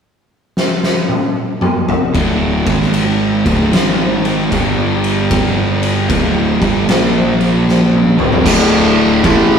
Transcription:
0.57 snare
0.83 snare
1.09 high tom
1.61 mid tom
1.89 floor tom
2.14 D1 D2 A2 D3, kick, ride
2.67 G#1 G#2 D#3 G#3, kick, ride
2.82 snare
2.94 ride
3.45 D1 D2 A2 D3, kick, ride
3.72 G#1 G#2 D#3 G#3, snare, ride
4.25 ride
4.52 G1 G2 D3 G3, kick, ride
5.04 ride
5.31 kick, ride
5.83 ride
6.09 D1 D2 A2 D3, kick, ride
6.61 G1 G2 D3 G3, kick, ride
6.88 A#1 A#2 F3 A#3, snare, ride
7.41 ride
7.68 snare
7.93 high tom
8.19 D1 D2 A2 D3, mid tom
8.32 floor tom
8.46 D1 D2 A2 D3, kick, crash
9.24 A1 A2 E3 A3, kick, crash

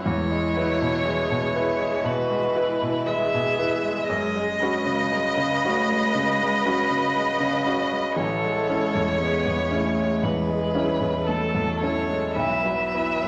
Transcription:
0.03 E2 G#3 E4 C#5
0.30 G#3
0.54 F#3 E4 B4
0.81 B2
1.03 E3 G#3 G#4
1.30 B2
1.54 E4 G#4 B4
1.80 G#3
2.04 B2 F#4 B4
2.30 G#3
2.56 E4 B4
2.82 B2
3.07 G#3 G#4 E5
3.34 B2
3.58 E4 B4
3.83 G#3
4.08 F#2 G#3 G#4 D#5
4.36 G#3
4.60 C#4 F#4 B4
4.86 C#3
5.12 F#3 G#3
5.37 C#3
5.64 A3 C#4 F#4
5.90 G#3
6.15 C#3 G#3
6.41 G#3
6.64 F#3 C#4 F#4
6.90 C#3
7.15 G#3
7.40 C#3
7.66 C#4 F#4
7.91 G#3
8.16 A1 E3 A4 C#5
8.44 G#3
8.69 G#3 C#4 E4
8.95 E2
9.19 G#3 B3 G#4
9.46 E2
9.71 A3 C#4 E4
9.98 G#3
10.23 E2 G#3 G#4 B4
10.49 G#3
10.75 F#3 C#4 E4
11.00 E2
11.27 A3 A4
11.55 E2
11.80 C#4 E4 C#5
12.10 G#3
12.35 B1 E3 B4 E5
12.65 F#3
12.94 B3 E4
13.22 F#2

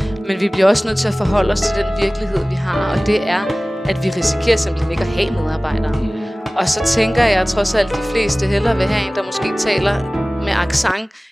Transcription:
Already playing: G#3 A3 E4 G#4 F#5 E6
0.01 cajon bass
0.17 cajon slap
0.53 cajon slap
0.74 cajon bass
0.88 F1, cajon slap
1.25 E1 D#3 F#3 G#3 D#6, cajon bass
1.62 G#4 E5, cajon slap
2.02 cajon slap
2.36 C2 A3 E5 C6 D6, cajon bass
2.73 B1 E3 A3 D4 G4 D5, cajon slap
2.97 cajon bass
3.13 cajon slap
3.42 D5
3.47 E4 C5, cajon slap
3.85 C2, cajon bass
4.21 C#2 D#3 E3 B3 G#4 B4 E5 C#6 D#6, cajon slap
4.60 cajon slap
4.82 cajon bass
4.95 G1 A3 A#3 F4 D5 G5 A#5, cajon slap
5.31 G1, cajon slap
5.70 F#1 G#3 A3 E4 E5 F#5 G#5, cajon slap
5.93 cajon bass
6.09 cajon slap
6.46 cajon slap
6.67 cajon bass
6.80 F1 E4 C#5, cajon slap
7.18 E1 F#3 G#3 D#4 G#4 D#6, cajon bass
7.56 cajon slap
7.91 D4 B4, cajon slap
8.29 C2 C4 A5 D6, cajon bass
8.60 G#4
8.65 B1 C4 A4, cajon slap
8.90 cajon bass
9.05 cajon slap
9.34 G4
9.39 E3 A3 D4 F#4, cajon slap
9.78 C2, cajon bass
10.13 C#2 E3 G#3 B3 D#4 E4 C#5 B5 D#6, cajon slap
10.53 cajon slap
10.74 cajon bass, cajon slap
10.88 G4

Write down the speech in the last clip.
Men vi bliver også nødt til at forholde os til den virkelighed, vi har, og mm. det er, at vi risikerer simpelthen ikke at have medarbejdere. Mm. Og så tænker jeg trods alt, at de fleste hellere vil have en, der måske taler med accent,